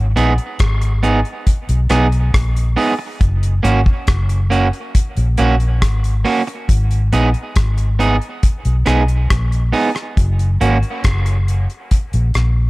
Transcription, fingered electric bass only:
0, 0, Header, 1, 2, 480
1, 0, Start_track
1, 0, Key_signature, 5, "minor"
1, 0, Tempo, 870827
1, 1767, Time_signature, 4, 2, 24, 8
1, 7000, End_track
2, 0, Start_track
2, 0, Title_t, "Fingered electric bass"
2, 0, Program_c, 0, 33
2, 0, Note_on_c, 0, 32, 111
2, 74, Note_off_c, 0, 32, 0
2, 93, Note_on_c, 0, 34, 96
2, 204, Note_off_c, 0, 34, 0
2, 332, Note_on_c, 0, 32, 89
2, 668, Note_off_c, 0, 32, 0
2, 932, Note_on_c, 0, 35, 83
2, 1042, Note_off_c, 0, 35, 0
2, 1048, Note_on_c, 0, 35, 91
2, 1272, Note_off_c, 0, 35, 0
2, 1292, Note_on_c, 0, 34, 87
2, 1513, Note_off_c, 0, 34, 0
2, 1770, Note_on_c, 0, 30, 93
2, 1992, Note_off_c, 0, 30, 0
2, 2010, Note_on_c, 0, 32, 98
2, 2121, Note_off_c, 0, 32, 0
2, 2250, Note_on_c, 0, 30, 87
2, 2587, Note_off_c, 0, 30, 0
2, 2852, Note_on_c, 0, 34, 88
2, 2961, Note_off_c, 0, 34, 0
2, 2973, Note_on_c, 0, 34, 83
2, 3193, Note_off_c, 0, 34, 0
2, 3212, Note_on_c, 0, 32, 88
2, 3433, Note_off_c, 0, 32, 0
2, 3690, Note_on_c, 0, 32, 100
2, 3912, Note_off_c, 0, 32, 0
2, 3928, Note_on_c, 0, 34, 89
2, 4039, Note_off_c, 0, 34, 0
2, 4171, Note_on_c, 0, 32, 93
2, 4507, Note_off_c, 0, 32, 0
2, 4770, Note_on_c, 0, 35, 84
2, 4879, Note_off_c, 0, 35, 0
2, 4889, Note_on_c, 0, 35, 89
2, 5111, Note_off_c, 0, 35, 0
2, 5130, Note_on_c, 0, 34, 94
2, 5352, Note_off_c, 0, 34, 0
2, 5610, Note_on_c, 0, 30, 97
2, 5831, Note_off_c, 0, 30, 0
2, 5851, Note_on_c, 0, 32, 99
2, 5961, Note_off_c, 0, 32, 0
2, 6088, Note_on_c, 0, 30, 83
2, 6426, Note_off_c, 0, 30, 0
2, 6691, Note_on_c, 0, 34, 86
2, 6800, Note_off_c, 0, 34, 0
2, 6808, Note_on_c, 0, 34, 91
2, 7000, Note_off_c, 0, 34, 0
2, 7000, End_track
0, 0, End_of_file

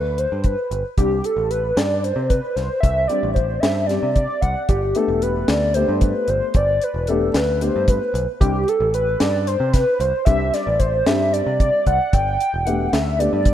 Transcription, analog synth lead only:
0, 0, Header, 1, 2, 480
1, 0, Start_track
1, 0, Key_signature, 1, "major"
1, 0, Tempo, 531444
1, 880, Time_signature, 7, 3, 24, 8
1, 12220, End_track
2, 0, Start_track
2, 0, Title_t, "Analog synth lead"
2, 0, Program_c, 0, 81
2, 0, Note_on_c, 0, 71, 75
2, 169, Note_on_c, 0, 72, 84
2, 182, Note_off_c, 0, 71, 0
2, 412, Note_on_c, 0, 71, 81
2, 425, Note_off_c, 0, 72, 0
2, 766, Note_off_c, 0, 71, 0
2, 884, Note_on_c, 0, 67, 92
2, 1129, Note_on_c, 0, 69, 79
2, 1143, Note_off_c, 0, 67, 0
2, 1360, Note_on_c, 0, 71, 85
2, 1374, Note_off_c, 0, 69, 0
2, 1603, Note_on_c, 0, 74, 83
2, 1617, Note_off_c, 0, 71, 0
2, 1840, Note_on_c, 0, 72, 83
2, 1854, Note_off_c, 0, 74, 0
2, 2071, Note_on_c, 0, 71, 94
2, 2085, Note_off_c, 0, 72, 0
2, 2307, Note_on_c, 0, 72, 88
2, 2321, Note_off_c, 0, 71, 0
2, 2529, Note_off_c, 0, 72, 0
2, 2534, Note_on_c, 0, 76, 106
2, 2777, Note_on_c, 0, 74, 93
2, 2790, Note_off_c, 0, 76, 0
2, 3018, Note_on_c, 0, 72, 81
2, 3032, Note_off_c, 0, 74, 0
2, 3251, Note_on_c, 0, 76, 87
2, 3265, Note_off_c, 0, 72, 0
2, 3490, Note_on_c, 0, 74, 89
2, 3504, Note_off_c, 0, 76, 0
2, 3745, Note_off_c, 0, 74, 0
2, 3749, Note_on_c, 0, 74, 94
2, 3985, Note_on_c, 0, 78, 93
2, 3998, Note_off_c, 0, 74, 0
2, 4233, Note_off_c, 0, 78, 0
2, 4236, Note_on_c, 0, 67, 79
2, 4489, Note_on_c, 0, 69, 78
2, 4503, Note_off_c, 0, 67, 0
2, 4718, Note_on_c, 0, 71, 78
2, 4732, Note_off_c, 0, 69, 0
2, 4958, Note_on_c, 0, 74, 81
2, 4972, Note_off_c, 0, 71, 0
2, 5185, Note_on_c, 0, 72, 78
2, 5199, Note_off_c, 0, 74, 0
2, 5444, Note_on_c, 0, 71, 79
2, 5458, Note_off_c, 0, 72, 0
2, 5683, Note_on_c, 0, 72, 92
2, 5697, Note_off_c, 0, 71, 0
2, 5928, Note_on_c, 0, 74, 102
2, 5941, Note_off_c, 0, 72, 0
2, 6173, Note_on_c, 0, 71, 88
2, 6187, Note_off_c, 0, 74, 0
2, 6397, Note_on_c, 0, 69, 75
2, 6411, Note_off_c, 0, 71, 0
2, 6642, Note_on_c, 0, 71, 80
2, 6656, Note_off_c, 0, 69, 0
2, 6881, Note_on_c, 0, 72, 94
2, 6895, Note_off_c, 0, 71, 0
2, 7126, Note_on_c, 0, 71, 89
2, 7139, Note_off_c, 0, 72, 0
2, 7482, Note_off_c, 0, 71, 0
2, 7592, Note_on_c, 0, 67, 94
2, 7844, Note_on_c, 0, 69, 90
2, 7858, Note_off_c, 0, 67, 0
2, 8074, Note_off_c, 0, 69, 0
2, 8079, Note_on_c, 0, 71, 77
2, 8316, Note_on_c, 0, 74, 85
2, 8330, Note_off_c, 0, 71, 0
2, 8555, Note_on_c, 0, 72, 92
2, 8568, Note_off_c, 0, 74, 0
2, 8785, Note_on_c, 0, 71, 95
2, 8799, Note_off_c, 0, 72, 0
2, 9034, Note_on_c, 0, 72, 90
2, 9047, Note_off_c, 0, 71, 0
2, 9256, Note_off_c, 0, 72, 0
2, 9261, Note_on_c, 0, 76, 110
2, 9517, Note_on_c, 0, 74, 94
2, 9530, Note_off_c, 0, 76, 0
2, 9747, Note_on_c, 0, 72, 90
2, 9760, Note_off_c, 0, 74, 0
2, 9991, Note_on_c, 0, 76, 89
2, 10004, Note_off_c, 0, 72, 0
2, 10231, Note_on_c, 0, 74, 103
2, 10244, Note_off_c, 0, 76, 0
2, 10473, Note_off_c, 0, 74, 0
2, 10480, Note_on_c, 0, 74, 95
2, 10701, Note_off_c, 0, 74, 0
2, 10722, Note_on_c, 0, 78, 97
2, 10962, Note_on_c, 0, 79, 114
2, 10975, Note_off_c, 0, 78, 0
2, 11425, Note_on_c, 0, 78, 93
2, 11438, Note_off_c, 0, 79, 0
2, 11675, Note_on_c, 0, 76, 91
2, 11689, Note_off_c, 0, 78, 0
2, 11916, Note_on_c, 0, 74, 112
2, 11929, Note_off_c, 0, 76, 0
2, 12220, Note_off_c, 0, 74, 0
2, 12220, End_track
0, 0, End_of_file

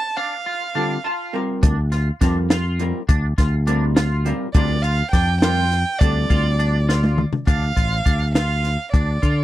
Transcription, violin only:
0, 0, Header, 1, 2, 480
1, 0, Start_track
1, 0, Key_signature, -1, "minor"
1, 0, Tempo, 584226
1, 142, Time_signature, 5, 3, 24, 8
1, 7754, End_track
2, 0, Start_track
2, 0, Title_t, "Violin"
2, 0, Program_c, 0, 40
2, 0, Note_on_c, 0, 81, 100
2, 138, Note_on_c, 0, 77, 78
2, 150, Note_off_c, 0, 81, 0
2, 1098, Note_off_c, 0, 77, 0
2, 3729, Note_on_c, 0, 74, 89
2, 3965, Note_on_c, 0, 77, 91
2, 3977, Note_off_c, 0, 74, 0
2, 4200, Note_off_c, 0, 77, 0
2, 4205, Note_on_c, 0, 79, 94
2, 4433, Note_off_c, 0, 79, 0
2, 4449, Note_on_c, 0, 79, 106
2, 4924, Note_on_c, 0, 74, 89
2, 4936, Note_off_c, 0, 79, 0
2, 5891, Note_off_c, 0, 74, 0
2, 6146, Note_on_c, 0, 77, 90
2, 6831, Note_off_c, 0, 77, 0
2, 6862, Note_on_c, 0, 77, 82
2, 7310, Note_off_c, 0, 77, 0
2, 7342, Note_on_c, 0, 74, 71
2, 7754, Note_off_c, 0, 74, 0
2, 7754, End_track
0, 0, End_of_file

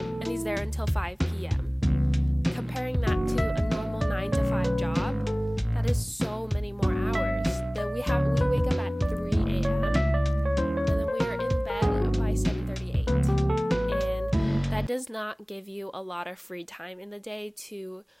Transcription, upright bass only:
0, 0, Header, 1, 3, 480
1, 0, Start_track
1, 0, Key_signature, 3, "minor"
1, 0, Tempo, 625000
1, 1400, Time_signature, 4, 2, 24, 8
1, 11419, End_track
2, 0, Start_track
2, 0, Title_t, "Upright bass"
2, 0, Program_c, 0, 32
2, 0, Note_on_c, 0, 35, 101
2, 414, Note_off_c, 0, 35, 0
2, 436, Note_on_c, 0, 38, 104
2, 802, Note_off_c, 0, 38, 0
2, 921, Note_on_c, 0, 40, 92
2, 1149, Note_off_c, 0, 40, 0
2, 1157, Note_on_c, 0, 36, 99
2, 1387, Note_off_c, 0, 36, 0
2, 1401, Note_on_c, 0, 37, 106
2, 1856, Note_off_c, 0, 37, 0
2, 1881, Note_on_c, 0, 35, 96
2, 2336, Note_off_c, 0, 35, 0
2, 2363, Note_on_c, 0, 30, 102
2, 2726, Note_off_c, 0, 30, 0
2, 2843, Note_on_c, 0, 32, 81
2, 3069, Note_off_c, 0, 32, 0
2, 3084, Note_on_c, 0, 34, 86
2, 3310, Note_off_c, 0, 34, 0
2, 3326, Note_on_c, 0, 35, 106
2, 3779, Note_off_c, 0, 35, 0
2, 3796, Note_on_c, 0, 32, 100
2, 4254, Note_off_c, 0, 32, 0
2, 4279, Note_on_c, 0, 33, 98
2, 4644, Note_off_c, 0, 33, 0
2, 4760, Note_on_c, 0, 35, 84
2, 5216, Note_off_c, 0, 35, 0
2, 5241, Note_on_c, 0, 32, 101
2, 5696, Note_off_c, 0, 32, 0
2, 5716, Note_on_c, 0, 35, 92
2, 6174, Note_off_c, 0, 35, 0
2, 6192, Note_on_c, 0, 37, 96
2, 6560, Note_off_c, 0, 37, 0
2, 6675, Note_on_c, 0, 41, 81
2, 6905, Note_off_c, 0, 41, 0
2, 6917, Note_on_c, 0, 29, 93
2, 7147, Note_off_c, 0, 29, 0
2, 7158, Note_on_c, 0, 30, 113
2, 7641, Note_off_c, 0, 30, 0
2, 7641, Note_on_c, 0, 37, 98
2, 8096, Note_off_c, 0, 37, 0
2, 8121, Note_on_c, 0, 39, 113
2, 8485, Note_off_c, 0, 39, 0
2, 8596, Note_on_c, 0, 34, 86
2, 8838, Note_off_c, 0, 34, 0
2, 8838, Note_on_c, 0, 31, 105
2, 9067, Note_off_c, 0, 31, 0
2, 9080, Note_on_c, 0, 32, 115
2, 9536, Note_off_c, 0, 32, 0
2, 9558, Note_on_c, 0, 35, 98
2, 10015, Note_off_c, 0, 35, 0
2, 10044, Note_on_c, 0, 37, 108
2, 10406, Note_off_c, 0, 37, 0
2, 10520, Note_on_c, 0, 33, 87
2, 10976, Note_off_c, 0, 33, 0
2, 11002, Note_on_c, 0, 30, 109
2, 11419, Note_off_c, 0, 30, 0
2, 11419, End_track
3, 0, Start_track
3, 0, Title_t, "Muted upright bass strokes"
3, 823, Note_on_c, 9, 29, 50
3, 900, Note_off_c, 9, 29, 0
3, 2748, Note_on_c, 9, 29, 50
3, 2825, Note_off_c, 9, 29, 0
3, 4668, Note_on_c, 9, 29, 51
3, 4744, Note_off_c, 9, 29, 0
3, 6586, Note_on_c, 9, 29, 51
3, 6662, Note_off_c, 9, 29, 0
3, 8503, Note_on_c, 9, 29, 51
3, 8580, Note_off_c, 9, 29, 0
3, 11419, End_track
0, 0, End_of_file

